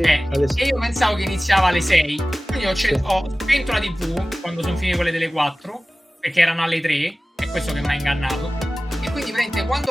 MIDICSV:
0, 0, Header, 1, 6, 480
1, 0, Start_track
1, 0, Tempo, 612245
1, 33, Time_signature, 4, 2, 24, 8
1, 7730, End_track
2, 0, Start_track
2, 0, Title_t, "Synth pluck"
2, 0, Program_c, 0, 84
2, 5792, Note_on_c, 0, 76, 102
2, 5888, Note_off_c, 0, 76, 0
2, 6152, Note_on_c, 0, 78, 83
2, 6344, Note_off_c, 0, 78, 0
2, 6510, Note_on_c, 0, 76, 79
2, 6703, Note_off_c, 0, 76, 0
2, 6753, Note_on_c, 0, 78, 81
2, 6849, Note_off_c, 0, 78, 0
2, 7111, Note_on_c, 0, 76, 86
2, 7208, Note_off_c, 0, 76, 0
2, 7473, Note_on_c, 0, 76, 68
2, 7569, Note_off_c, 0, 76, 0
2, 7730, End_track
3, 0, Start_track
3, 0, Title_t, "Synth stab"
3, 0, Program_c, 1, 62
3, 29, Note_on_c, 1, 59, 97
3, 31, Note_on_c, 1, 62, 87
3, 32, Note_on_c, 1, 66, 84
3, 35, Note_on_c, 1, 69, 99
3, 694, Note_off_c, 1, 59, 0
3, 694, Note_off_c, 1, 62, 0
3, 695, Note_off_c, 1, 66, 0
3, 696, Note_off_c, 1, 69, 0
3, 751, Note_on_c, 1, 59, 80
3, 753, Note_on_c, 1, 62, 73
3, 754, Note_on_c, 1, 66, 71
3, 756, Note_on_c, 1, 69, 88
3, 973, Note_off_c, 1, 59, 0
3, 974, Note_off_c, 1, 62, 0
3, 974, Note_off_c, 1, 66, 0
3, 975, Note_off_c, 1, 69, 0
3, 991, Note_on_c, 1, 59, 98
3, 992, Note_on_c, 1, 62, 91
3, 994, Note_on_c, 1, 66, 88
3, 995, Note_on_c, 1, 69, 108
3, 1100, Note_off_c, 1, 59, 0
3, 1101, Note_off_c, 1, 62, 0
3, 1102, Note_off_c, 1, 66, 0
3, 1102, Note_off_c, 1, 69, 0
3, 1352, Note_on_c, 1, 59, 76
3, 1354, Note_on_c, 1, 62, 70
3, 1356, Note_on_c, 1, 66, 71
3, 1357, Note_on_c, 1, 69, 85
3, 1461, Note_off_c, 1, 59, 0
3, 1462, Note_off_c, 1, 62, 0
3, 1463, Note_off_c, 1, 66, 0
3, 1463, Note_off_c, 1, 69, 0
3, 1712, Note_on_c, 1, 59, 78
3, 1715, Note_on_c, 1, 62, 71
3, 1715, Note_on_c, 1, 66, 72
3, 1716, Note_on_c, 1, 69, 86
3, 1821, Note_off_c, 1, 59, 0
3, 1822, Note_off_c, 1, 62, 0
3, 1823, Note_off_c, 1, 66, 0
3, 1823, Note_off_c, 1, 69, 0
3, 1950, Note_on_c, 1, 57, 92
3, 1953, Note_on_c, 1, 61, 86
3, 1954, Note_on_c, 1, 66, 85
3, 1955, Note_on_c, 1, 69, 103
3, 2614, Note_off_c, 1, 57, 0
3, 2615, Note_off_c, 1, 61, 0
3, 2616, Note_off_c, 1, 66, 0
3, 2616, Note_off_c, 1, 69, 0
3, 2670, Note_on_c, 1, 57, 75
3, 2672, Note_on_c, 1, 61, 72
3, 2673, Note_on_c, 1, 66, 70
3, 2675, Note_on_c, 1, 69, 82
3, 2892, Note_off_c, 1, 57, 0
3, 2893, Note_off_c, 1, 61, 0
3, 2894, Note_off_c, 1, 66, 0
3, 2895, Note_off_c, 1, 69, 0
3, 2910, Note_on_c, 1, 57, 95
3, 2911, Note_on_c, 1, 61, 88
3, 2913, Note_on_c, 1, 66, 87
3, 2915, Note_on_c, 1, 69, 106
3, 3020, Note_off_c, 1, 57, 0
3, 3021, Note_off_c, 1, 61, 0
3, 3021, Note_off_c, 1, 66, 0
3, 3022, Note_off_c, 1, 69, 0
3, 3271, Note_on_c, 1, 57, 78
3, 3274, Note_on_c, 1, 61, 69
3, 3275, Note_on_c, 1, 66, 69
3, 3276, Note_on_c, 1, 69, 85
3, 3380, Note_off_c, 1, 57, 0
3, 3382, Note_off_c, 1, 61, 0
3, 3382, Note_off_c, 1, 66, 0
3, 3383, Note_off_c, 1, 69, 0
3, 3631, Note_on_c, 1, 57, 80
3, 3632, Note_on_c, 1, 61, 75
3, 3634, Note_on_c, 1, 66, 73
3, 3635, Note_on_c, 1, 69, 84
3, 3740, Note_off_c, 1, 57, 0
3, 3741, Note_off_c, 1, 61, 0
3, 3742, Note_off_c, 1, 66, 0
3, 3742, Note_off_c, 1, 69, 0
3, 5791, Note_on_c, 1, 57, 95
3, 5793, Note_on_c, 1, 59, 87
3, 5795, Note_on_c, 1, 64, 86
3, 5795, Note_on_c, 1, 69, 100
3, 6454, Note_off_c, 1, 57, 0
3, 6455, Note_off_c, 1, 59, 0
3, 6456, Note_off_c, 1, 69, 0
3, 6457, Note_off_c, 1, 64, 0
3, 6513, Note_on_c, 1, 57, 79
3, 6514, Note_on_c, 1, 59, 72
3, 6517, Note_on_c, 1, 64, 73
3, 6519, Note_on_c, 1, 69, 87
3, 6734, Note_off_c, 1, 57, 0
3, 6734, Note_off_c, 1, 59, 0
3, 6735, Note_off_c, 1, 64, 0
3, 6737, Note_off_c, 1, 69, 0
3, 6752, Note_on_c, 1, 57, 101
3, 6753, Note_on_c, 1, 59, 87
3, 6754, Note_on_c, 1, 64, 91
3, 6757, Note_on_c, 1, 69, 104
3, 6861, Note_off_c, 1, 57, 0
3, 6861, Note_off_c, 1, 59, 0
3, 6862, Note_off_c, 1, 64, 0
3, 6863, Note_off_c, 1, 69, 0
3, 7113, Note_on_c, 1, 57, 81
3, 7114, Note_on_c, 1, 59, 74
3, 7116, Note_on_c, 1, 64, 75
3, 7118, Note_on_c, 1, 69, 88
3, 7222, Note_off_c, 1, 57, 0
3, 7222, Note_off_c, 1, 59, 0
3, 7223, Note_off_c, 1, 64, 0
3, 7224, Note_off_c, 1, 69, 0
3, 7472, Note_on_c, 1, 57, 80
3, 7474, Note_on_c, 1, 59, 74
3, 7476, Note_on_c, 1, 64, 77
3, 7478, Note_on_c, 1, 69, 91
3, 7581, Note_off_c, 1, 57, 0
3, 7582, Note_off_c, 1, 59, 0
3, 7583, Note_off_c, 1, 64, 0
3, 7584, Note_off_c, 1, 69, 0
3, 7730, End_track
4, 0, Start_track
4, 0, Title_t, "String section"
4, 0, Program_c, 2, 48
4, 5791, Note_on_c, 2, 52, 82
4, 5791, Note_on_c, 2, 57, 74
4, 5791, Note_on_c, 2, 59, 77
4, 5791, Note_on_c, 2, 69, 87
4, 7693, Note_off_c, 2, 52, 0
4, 7693, Note_off_c, 2, 69, 0
4, 7730, Note_off_c, 2, 57, 0
4, 7730, Note_off_c, 2, 59, 0
4, 7730, End_track
5, 0, Start_track
5, 0, Title_t, "Sub bass"
5, 0, Program_c, 3, 38
5, 33, Note_on_c, 3, 38, 97
5, 361, Note_off_c, 3, 38, 0
5, 393, Note_on_c, 3, 37, 96
5, 722, Note_off_c, 3, 37, 0
5, 752, Note_on_c, 3, 38, 100
5, 971, Note_off_c, 3, 38, 0
5, 994, Note_on_c, 3, 38, 105
5, 1322, Note_off_c, 3, 38, 0
5, 1353, Note_on_c, 3, 37, 89
5, 1572, Note_off_c, 3, 37, 0
5, 1713, Note_on_c, 3, 38, 95
5, 1822, Note_off_c, 3, 38, 0
5, 1952, Note_on_c, 3, 30, 101
5, 2281, Note_off_c, 3, 30, 0
5, 2313, Note_on_c, 3, 31, 95
5, 2641, Note_off_c, 3, 31, 0
5, 2674, Note_on_c, 3, 30, 101
5, 2892, Note_off_c, 3, 30, 0
5, 2914, Note_on_c, 3, 30, 98
5, 3242, Note_off_c, 3, 30, 0
5, 3270, Note_on_c, 3, 31, 87
5, 3381, Note_off_c, 3, 31, 0
5, 3633, Note_on_c, 3, 37, 93
5, 3852, Note_off_c, 3, 37, 0
5, 5792, Note_on_c, 3, 33, 107
5, 6121, Note_off_c, 3, 33, 0
5, 6153, Note_on_c, 3, 35, 81
5, 6481, Note_off_c, 3, 35, 0
5, 6513, Note_on_c, 3, 33, 101
5, 6732, Note_off_c, 3, 33, 0
5, 6754, Note_on_c, 3, 33, 98
5, 7082, Note_off_c, 3, 33, 0
5, 7111, Note_on_c, 3, 35, 92
5, 7221, Note_off_c, 3, 35, 0
5, 7472, Note_on_c, 3, 37, 88
5, 7691, Note_off_c, 3, 37, 0
5, 7730, End_track
6, 0, Start_track
6, 0, Title_t, "Drums"
6, 32, Note_on_c, 9, 42, 67
6, 33, Note_on_c, 9, 36, 115
6, 111, Note_off_c, 9, 36, 0
6, 111, Note_off_c, 9, 42, 0
6, 273, Note_on_c, 9, 42, 66
6, 351, Note_off_c, 9, 42, 0
6, 393, Note_on_c, 9, 36, 89
6, 471, Note_off_c, 9, 36, 0
6, 511, Note_on_c, 9, 42, 88
6, 590, Note_off_c, 9, 42, 0
6, 753, Note_on_c, 9, 42, 53
6, 831, Note_off_c, 9, 42, 0
6, 994, Note_on_c, 9, 36, 110
6, 994, Note_on_c, 9, 42, 79
6, 1072, Note_off_c, 9, 36, 0
6, 1072, Note_off_c, 9, 42, 0
6, 1231, Note_on_c, 9, 38, 67
6, 1233, Note_on_c, 9, 36, 83
6, 1233, Note_on_c, 9, 42, 47
6, 1310, Note_off_c, 9, 38, 0
6, 1311, Note_off_c, 9, 36, 0
6, 1311, Note_off_c, 9, 42, 0
6, 1354, Note_on_c, 9, 37, 93
6, 1432, Note_off_c, 9, 37, 0
6, 1472, Note_on_c, 9, 38, 64
6, 1473, Note_on_c, 9, 42, 74
6, 1550, Note_off_c, 9, 38, 0
6, 1552, Note_off_c, 9, 42, 0
6, 1713, Note_on_c, 9, 42, 61
6, 1791, Note_off_c, 9, 42, 0
6, 1828, Note_on_c, 9, 26, 90
6, 1831, Note_on_c, 9, 38, 114
6, 1906, Note_off_c, 9, 26, 0
6, 1909, Note_off_c, 9, 38, 0
6, 1952, Note_on_c, 9, 36, 121
6, 1952, Note_on_c, 9, 42, 68
6, 2030, Note_off_c, 9, 36, 0
6, 2030, Note_off_c, 9, 42, 0
6, 2192, Note_on_c, 9, 42, 66
6, 2192, Note_on_c, 9, 69, 60
6, 2271, Note_off_c, 9, 42, 0
6, 2271, Note_off_c, 9, 69, 0
6, 2313, Note_on_c, 9, 36, 90
6, 2391, Note_off_c, 9, 36, 0
6, 2431, Note_on_c, 9, 42, 87
6, 2510, Note_off_c, 9, 42, 0
6, 2669, Note_on_c, 9, 26, 97
6, 2672, Note_on_c, 9, 69, 80
6, 2672, Note_on_c, 9, 76, 84
6, 2673, Note_on_c, 9, 38, 119
6, 2673, Note_on_c, 9, 42, 56
6, 2748, Note_off_c, 9, 26, 0
6, 2750, Note_off_c, 9, 69, 0
6, 2750, Note_off_c, 9, 76, 0
6, 2751, Note_off_c, 9, 38, 0
6, 2751, Note_off_c, 9, 42, 0
6, 2913, Note_on_c, 9, 36, 105
6, 2913, Note_on_c, 9, 42, 78
6, 2991, Note_off_c, 9, 42, 0
6, 2992, Note_off_c, 9, 36, 0
6, 3033, Note_on_c, 9, 76, 70
6, 3111, Note_off_c, 9, 76, 0
6, 3152, Note_on_c, 9, 38, 69
6, 3153, Note_on_c, 9, 42, 50
6, 3154, Note_on_c, 9, 69, 75
6, 3230, Note_off_c, 9, 38, 0
6, 3232, Note_off_c, 9, 42, 0
6, 3232, Note_off_c, 9, 69, 0
6, 3270, Note_on_c, 9, 36, 93
6, 3273, Note_on_c, 9, 37, 92
6, 3348, Note_off_c, 9, 36, 0
6, 3351, Note_off_c, 9, 37, 0
6, 3388, Note_on_c, 9, 26, 89
6, 3391, Note_on_c, 9, 38, 113
6, 3392, Note_on_c, 9, 42, 74
6, 3466, Note_off_c, 9, 26, 0
6, 3470, Note_off_c, 9, 38, 0
6, 3471, Note_off_c, 9, 42, 0
6, 3633, Note_on_c, 9, 69, 67
6, 3634, Note_on_c, 9, 42, 61
6, 3711, Note_off_c, 9, 69, 0
6, 3712, Note_off_c, 9, 42, 0
6, 3872, Note_on_c, 9, 36, 104
6, 3873, Note_on_c, 9, 38, 89
6, 3951, Note_off_c, 9, 36, 0
6, 3951, Note_off_c, 9, 38, 0
6, 5792, Note_on_c, 9, 36, 117
6, 5792, Note_on_c, 9, 42, 70
6, 5792, Note_on_c, 9, 49, 97
6, 5870, Note_off_c, 9, 36, 0
6, 5870, Note_off_c, 9, 42, 0
6, 5871, Note_off_c, 9, 49, 0
6, 6032, Note_on_c, 9, 42, 94
6, 6032, Note_on_c, 9, 69, 61
6, 6110, Note_off_c, 9, 42, 0
6, 6111, Note_off_c, 9, 69, 0
6, 6153, Note_on_c, 9, 36, 93
6, 6231, Note_off_c, 9, 36, 0
6, 6272, Note_on_c, 9, 42, 93
6, 6350, Note_off_c, 9, 42, 0
6, 6508, Note_on_c, 9, 26, 91
6, 6511, Note_on_c, 9, 38, 121
6, 6511, Note_on_c, 9, 42, 77
6, 6514, Note_on_c, 9, 69, 88
6, 6514, Note_on_c, 9, 76, 86
6, 6587, Note_off_c, 9, 26, 0
6, 6590, Note_off_c, 9, 38, 0
6, 6590, Note_off_c, 9, 42, 0
6, 6592, Note_off_c, 9, 69, 0
6, 6592, Note_off_c, 9, 76, 0
6, 6754, Note_on_c, 9, 36, 107
6, 6754, Note_on_c, 9, 42, 76
6, 6832, Note_off_c, 9, 42, 0
6, 6833, Note_off_c, 9, 36, 0
6, 6872, Note_on_c, 9, 42, 58
6, 6874, Note_on_c, 9, 76, 71
6, 6950, Note_off_c, 9, 42, 0
6, 6953, Note_off_c, 9, 76, 0
6, 6993, Note_on_c, 9, 38, 70
6, 6994, Note_on_c, 9, 42, 70
6, 6994, Note_on_c, 9, 69, 74
6, 7071, Note_off_c, 9, 38, 0
6, 7072, Note_off_c, 9, 69, 0
6, 7073, Note_off_c, 9, 42, 0
6, 7111, Note_on_c, 9, 36, 96
6, 7115, Note_on_c, 9, 37, 91
6, 7189, Note_off_c, 9, 36, 0
6, 7193, Note_off_c, 9, 37, 0
6, 7228, Note_on_c, 9, 26, 91
6, 7231, Note_on_c, 9, 38, 121
6, 7232, Note_on_c, 9, 42, 78
6, 7306, Note_off_c, 9, 26, 0
6, 7309, Note_off_c, 9, 38, 0
6, 7311, Note_off_c, 9, 42, 0
6, 7355, Note_on_c, 9, 76, 76
6, 7356, Note_on_c, 9, 42, 54
6, 7434, Note_off_c, 9, 76, 0
6, 7435, Note_off_c, 9, 42, 0
6, 7474, Note_on_c, 9, 69, 70
6, 7475, Note_on_c, 9, 42, 87
6, 7553, Note_off_c, 9, 42, 0
6, 7553, Note_off_c, 9, 69, 0
6, 7730, End_track
0, 0, End_of_file